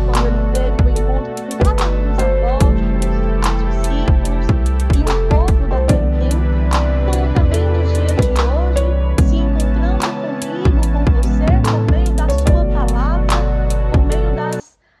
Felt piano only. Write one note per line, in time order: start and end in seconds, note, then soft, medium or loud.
0.00 2.63 F#3 medium
0.00 2.61 A3 soft
0.00 2.62 B3 medium
0.00 0.50 D5 loud
0.95 1.63 A4 medium
1.60 2.21 B4 medium
2.18 3.79 C5 loud
2.60 3.18 E3 medium
2.60 3.18 G3 medium
2.60 3.18 A3 medium
5.06 5.73 A4 medium
5.71 5.89 C5 medium
5.88 7.08 D3 medium
5.88 7.09 E3 soft
5.88 7.09 B3 medium
5.88 7.08 D5 loud
7.53 8.20 A4 medium
8.18 8.73 B4 medium
8.76 10.37 C#5 loud
9.18 10.37 C#3 medium
9.18 10.37 G#3 soft
9.18 10.38 B3 medium
11.24 11.61 C#3 soft
11.24 11.61 G#3 soft
11.24 11.61 B3 medium
11.63 12.25 A4 medium
12.28 12.47 C#5 medium
12.46 14.60 B2 medium
12.46 14.60 F#3 medium
12.46 14.60 A3 soft
12.46 13.66 D5 loud
14.10 14.60 A4 medium